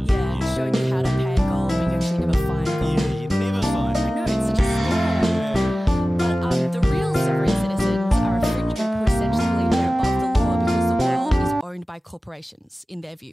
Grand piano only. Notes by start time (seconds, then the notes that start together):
0.09 G4
0.41 E4
1.05 G4
1.38 D4
1.69 E4
2.34 G4
2.66 F4
3.31 G4
3.63 D4
3.95 D#4
4.60 G4
4.91 F4
5.55 G4
5.87 D4
6.19 F4
6.83 G4
7.14 F4
7.79 G4
8.11 D4
8.43 D#4
9.07 G4
9.39 F4
10.03 G4
10.35 D4
10.67 F4
11.31 G4